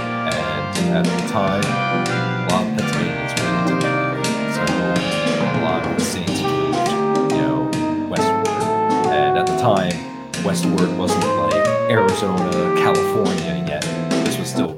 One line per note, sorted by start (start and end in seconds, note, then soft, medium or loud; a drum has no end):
0.00 0.18 G2 medium
0.00 0.30 A#2 medium
0.00 0.19 F3 medium
0.00 0.19 A#3 medium
0.00 0.32 A#3 medium
0.00 0.19 D4 medium
0.00 0.33 F4 medium
0.00 0.33 G4 medium
0.00 0.33 D5 loud
0.31 0.62 G2 soft
0.31 0.74 G2 medium
0.31 0.62 F3 soft
0.31 0.63 A#3 soft
0.31 0.76 A#3 medium
0.31 0.63 D4 soft
0.31 0.76 F4 medium
0.31 0.76 G4 medium
0.31 0.76 C5 medium
0.31 kick soft
0.31 ride medium
0.75 1.17 F2 medium
0.75 1.05 G2 medium
0.75 1.01 F3 medium
0.75 1.06 F3 medium
0.75 1.02 G3 medium
0.75 1.06 A#3 medium
0.75 1.02 A#3 medium
0.75 1.06 D4 medium
0.75 1.02 D4 medium
0.75 1.02 F4 medium
0.75 kick soft
0.75 hi-hat pedal medium
0.75 ride medium
1.04 1.19 G3 medium
1.04 1.19 D4 medium
1.04 1.20 F4 medium
1.04 1.19 A#4 medium
1.04 snare soft
1.04 ride soft
1.18 1.61 D2 medium
1.18 1.49 G2 soft
1.18 1.50 F3 soft
1.18 1.50 B3 medium
1.18 1.64 B3 medium
1.18 1.50 D4 soft
1.18 1.64 F4 medium
1.18 1.64 G4 medium
1.18 1.63 D5 loud
1.18 kick soft
1.18 ride medium
1.48 kick medium
1.62 2.04 C2 medium
1.62 1.93 G2 medium
1.62 1.93 F3 medium
1.62 1.93 B3 medium
1.62 1.93 D4 medium
1.62 2.07 F4 loud
1.62 2.07 B4 medium
1.62 2.07 D5 medium
1.62 2.07 G5 loud
1.62 kick soft
1.62 hi-hat pedal medium
1.62 ride medium
1.91 2.46 F3 medium
1.91 2.47 G3 medium
1.91 2.47 B3 medium
1.91 2.47 D4 medium
1.91 2.47 F4 medium
2.05 2.48 B1 medium
2.05 2.36 G2 soft
2.05 2.37 F3 soft
2.05 2.37 B3 soft
2.05 2.37 D4 soft
2.05 2.48 D4 medium
2.05 2.48 G4 medium
2.05 2.48 B4 medium
2.05 2.48 F5 medium
2.05 kick soft
2.05 ride medium
2.49 2.91 D2 loud
2.49 2.80 G2 medium
2.49 2.80 F3 medium
2.49 2.81 B3 medium
2.49 2.81 D4 medium
2.49 kick soft
2.49 hi-hat pedal medium
2.49 ride medium
2.78 2.93 B3 medium
2.78 2.93 F4 medium
2.78 2.93 G4 medium
2.78 2.93 D5 medium
2.78 ride soft
2.92 3.35 C2 medium
2.92 3.23 C3 soft
2.92 3.24 D#3 medium
2.92 3.37 D#3 medium
2.92 3.24 A#3 soft
2.92 3.36 A#3 medium
2.92 3.37 D4 medium
2.92 3.24 D4 soft
2.92 3.37 G4 medium
2.92 kick soft
2.92 ride medium
3.36 3.79 A#1 medium
3.36 3.67 C3 medium
3.36 3.68 D#3 medium
3.36 3.65 A#3 medium
3.36 3.68 A#3 medium
3.36 3.68 D4 medium
3.36 3.65 D#4 medium
3.36 3.65 G4 medium
3.36 3.65 C5 loud
3.36 kick soft
3.36 hi-hat pedal medium
3.36 ride medium
3.65 4.20 D#3 medium
3.65 4.21 A#3 medium
3.65 3.80 A#3 medium
3.65 4.21 C4 medium
3.65 4.21 D4 medium
3.65 3.80 D#4 medium
3.65 4.21 G4 medium
3.65 3.79 G4 medium
3.65 3.80 C5 medium
3.80 4.22 C2 medium
3.80 4.11 C3 soft
3.80 4.11 D#3 soft
3.80 4.08 A#3 medium
3.80 4.12 A#3 soft
3.80 4.12 D4 soft
3.80 4.08 D#4 medium
3.80 4.08 G4 medium
3.80 4.08 D5 loud
3.80 kick soft
3.80 ride medium
4.11 4.54 G3 medium
4.11 4.54 D4 medium
4.11 4.53 D#4 medium
4.11 4.54 A#4 loud
4.23 4.66 D2 medium
4.23 4.55 C3 medium
4.23 4.55 D#3 medium
4.23 4.55 A#3 medium
4.23 4.55 D4 medium
4.23 kick soft
4.23 hi-hat pedal medium
4.23 ride medium
4.54 4.98 G#3 medium
4.54 4.97 D#4 medium
4.54 4.97 F4 medium
4.54 4.97 C5 medium
4.67 5.09 F2 medium
4.67 4.98 F2 soft
4.67 4.98 D#3 soft
4.67 5.34 F3 medium
4.67 5.34 G#3 soft
4.67 4.99 G#3 soft
4.67 5.35 C4 medium
4.67 4.99 C4 soft
4.67 5.35 D#4 medium
4.67 5.35 G5 medium
4.67 kick soft
4.67 ride medium
4.96 5.41 C4 medium
4.96 5.39 F4 medium
4.96 5.40 G#4 medium
4.96 5.41 D5 loud
4.96 kick medium
4.96 crash medium
5.10 5.53 D#2 medium
5.10 5.42 F2 medium
5.10 5.42 D#3 medium
5.10 5.42 G#3 medium
5.10 5.42 C4 medium
5.10 hi-hat pedal medium
5.25 snare medium
5.40 6.23 G#3 medium
5.40 6.24 D4 medium
5.40 6.23 F4 medium
5.40 6.24 C5 medium
5.40 mid tom medium
5.54 5.96 A#2 medium
5.54 5.85 A#2 soft
5.54 5.86 G#3 soft
5.54 5.86 D4 soft
5.54 5.86 G4 soft
5.54 floor tom medium
5.69 floor tom medium
5.84 floor tom medium
5.97 6.40 G2 medium
5.97 6.29 A#2 medium
5.97 6.29 G#3 medium
5.97 6.29 D4 medium
5.97 6.30 G4 medium
5.97 snare medium
5.97 hi-hat pedal medium
6.27 6.40 D#3 medium
6.27 6.40 A#3 medium
6.27 6.41 C4 medium
6.27 6.41 D4 medium
6.27 6.41 G4 medium
6.27 kick medium
6.27 crash medium
6.42 6.84 C2 medium
6.42 6.72 C3 soft
6.42 6.73 G3 soft
6.42 6.73 A#3 soft
6.42 6.73 D#4 medium
6.42 6.75 G4 medium
6.42 kick soft
6.71 6.89 F4 medium
6.71 snare soft
6.85 7.27 D2 medium
6.85 7.16 C3 medium
6.85 7.16 G3 medium
6.85 7.17 A#3 medium
6.85 7.17 D#4 medium
6.85 7.33 G4 medium
6.85 kick soft
6.85 hi-hat pedal medium
6.85 ride medium
7.14 7.69 D#3 medium
7.14 7.69 A#3 medium
7.14 7.70 C4 medium
7.14 7.70 G4 medium
7.14 7.70 D5 medium
7.14 ride soft
7.29 7.71 C2 medium
7.29 7.59 C3 soft
7.29 7.60 G3 soft
7.29 7.60 A#3 soft
7.29 7.60 D#4 soft
7.29 8.03 D#4 medium
7.29 kick soft
7.29 ride medium
7.73 8.15 G1 medium
7.73 8.03 C3 medium
7.73 8.03 G3 medium
7.73 8.04 A#3 medium
7.73 8.04 D#4 medium
7.73 kick soft
7.73 hi-hat pedal soft
7.73 ride medium
8.15 8.58 G#1 medium
8.15 8.47 G#2 soft
8.15 8.83 F#3 medium
8.15 8.47 F#3 soft
8.15 8.83 A3 soft
8.15 8.47 A3 soft
8.15 8.83 C4 soft
8.15 8.48 C4 medium
8.15 8.83 D#4 soft
8.15 8.83 G#4 medium
8.15 8.44 A4 medium
8.15 kick soft
8.15 ride medium
8.45 8.62 G#4 medium
8.45 ride medium
8.59 9.02 A1 medium
8.59 8.90 G#2 medium
8.59 8.90 F#3 medium
8.59 8.91 A3 medium
8.59 8.91 C4 medium
8.59 9.07 A4 medium
8.59 kick soft
8.59 hi-hat pedal medium
8.88 9.02 F#3 medium
8.88 9.02 A3 medium
8.88 9.02 C4 medium
8.88 9.02 D#4 medium
8.88 9.02 F#4 medium
8.88 snare soft
9.03 9.45 G#1 medium
9.03 9.34 G#2 soft
9.03 9.34 F#3 soft
9.03 9.34 A3 soft
9.03 9.35 C4 soft
9.03 9.77 F#4 medium
9.03 kick soft
9.03 ride medium
9.47 9.89 D#2 medium
9.47 9.77 G#2 medium
9.47 9.78 F#3 medium
9.47 9.78 A3 medium
9.47 9.78 C4 medium
9.47 kick soft
9.47 hi-hat pedal soft
9.47 ride medium
9.76 ride soft
9.90 10.32 C#2 medium
9.90 10.21 C#3 medium
9.90 10.21 F3 soft
9.90 10.22 A#3 medium
9.90 10.22 C4 medium
9.90 kick soft
9.90 ride medium
10.33 10.76 F2 medium
10.33 10.64 C#3 medium
10.33 10.65 F3 medium
10.33 10.65 A#3 medium
10.33 10.65 C4 medium
10.33 kick soft
10.33 hi-hat pedal medium
10.33 ride medium
10.63 11.18 F3 medium
10.63 11.18 A#3 medium
10.63 11.18 C4 medium
10.63 11.19 D#4 medium
10.63 11.19 G#4 medium
10.63 ride soft
10.77 11.20 G2 medium
10.77 11.08 C#3 soft
10.77 11.08 F3 soft
10.77 11.08 A#3 soft
10.77 11.09 C4 medium
10.77 kick soft
10.77 ride medium
11.07 11.25 G#4 medium
11.07 snare soft
11.21 11.63 G#2 medium
11.21 11.51 C#3 medium
11.21 11.52 F3 medium
11.21 11.52 A#3 medium
11.21 11.52 C4 medium
11.21 11.54 C5 medium
11.21 kick soft
11.21 hi-hat pedal medium
11.21 ride medium
11.51 11.68 D#5 loud
11.51 ride soft
11.64 11.95 A#2 soft
11.64 12.07 A#2 medium
11.64 11.95 G#3 soft
11.64 11.96 C#4 soft
11.64 11.96 F4 soft
11.64 11.95 C#5 medium
11.64 kick soft
11.64 ride medium
11.96 12.13 A#4 medium
12.08 12.50 G#2 medium
12.08 12.39 A#2 medium
12.08 12.39 G#3 medium
12.08 12.39 C#4 medium
12.08 12.39 F4 medium
12.08 12.39 G#4 medium
12.08 kick soft
12.08 snare soft
12.08 hi-hat pedal medium
12.08 ride medium
12.37 12.92 F3 medium
12.37 12.92 A#3 medium
12.37 12.92 C#4 medium
12.37 12.93 D#4 medium
12.37 12.93 G4 medium
12.37 kick soft
12.37 ride soft
12.41 13.36 G4 medium
12.51 12.94 D#2 medium
12.51 12.82 D#3 soft
12.51 12.82 G3 soft
12.51 12.83 C#4 soft
12.51 12.83 F4 soft
12.51 kick soft
12.51 ride medium
12.95 13.22 G2 medium
12.95 13.26 D#3 medium
12.95 13.26 G3 medium
12.95 13.26 C#4 medium
12.95 13.26 F4 medium
12.95 kick soft
12.95 hi-hat pedal medium
12.95 ride medium
13.24 snare medium
13.38 13.65 F2 medium
13.38 13.69 F3 medium
13.38 13.70 B3 medium
13.38 13.70 E4 medium
13.38 13.70 A4 medium
13.38 kick soft
13.38 ride medium
13.67 kick medium
13.81 14.24 E2 medium
13.81 14.13 F3 medium
13.81 14.13 B3 medium
13.81 14.13 E4 medium
13.81 14.13 A4 medium
13.81 kick soft
13.81 hi-hat pedal medium
13.81 ride medium
14.11 14.24 A3 medium
14.11 14.24 B3 medium
14.11 14.24 C4 medium
14.11 14.25 E4 medium
14.11 14.25 G4 medium
14.11 snare medium
14.11 ride soft
14.25 14.65 C2 medium
14.25 14.56 F3 soft
14.25 14.56 B3 soft
14.25 14.57 E4 medium
14.25 14.57 A4 soft
14.25 kick soft
14.25 ride medium
14.54 14.65 A3 medium
14.54 14.65 B3 medium
14.54 14.65 C4 medium
14.54 14.65 E4 medium
14.54 14.65 A4 medium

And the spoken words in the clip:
and at the time, a lot of the Pennsylvanians really didn't like it. And so a lot of the saints moved, you know, westward. And at the time, westward wasn't like Arizona, California yet. This was still